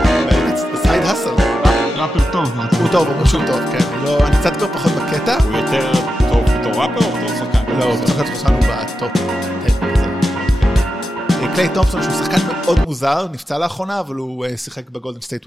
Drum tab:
CC |x-----------x---|----------------|----------------|----------------|
HH |----------------|x-x-xxx-x-xxx-x-|x-x-xxx-x-xxx-x-|x-x-xxx-x-x-x-x-|
SD |o-o---o---o-o---|----o-------o---|----o-------o---|----o-------o---|
BD |o-o---o---o-o---|o-------o------o|o-------o-----oo|o-------o------o|

CC |----------------|----------------|
HH |x-x-xxx-x-x-x-x-|x-x-x-x-x-x-x-x-|
SD |----o-------o---|----o-------o---|
BD |o-------o-o---oo|o-------o------o|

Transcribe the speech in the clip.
side hustle, ראפ- ראפר טוב. הוא. טוב, אומרים שהוא טוב, כן, אני לא, אני קצת כבר פחות בקטע. הוא יותר טוב בתור ראפר או בתור שחקן לא, כדורסל? בתור כדורסל הוא ב-top 10 כזה היום. אוקיי. אה, קליי תומפסון שהוא שחקן מאוד מוזר, נפצע לאחרונה, אבל הוא אה, שיחק בגולדן סטייט